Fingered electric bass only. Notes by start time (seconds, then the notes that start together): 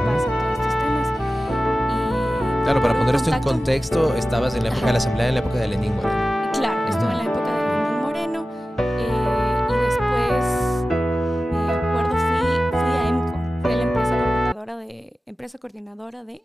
Already playing: B1
0.27 B1
0.57 B1
0.88 B1
1.19 B1
1.49 B1
1.79 B1
2.10 B1
2.40 B1
2.71 B1
3.01 B1
3.31 B1
3.62 B1
3.91 B1
4.22 B1
4.53 B1
4.82 B1
5.13 B1
5.43 B1
5.74 B1
6.04 A1
8.78 B1
9.08 B1
9.38 B1
9.69 B1
10.00 B1
10.30 B1
10.60 B1
10.91 E2
11.52 E2
11.82 E2
12.13 E2
12.43 E2
12.73 E2
13.04 E2
13.35 E2
13.64 B1
13.94 B1
14.25 B1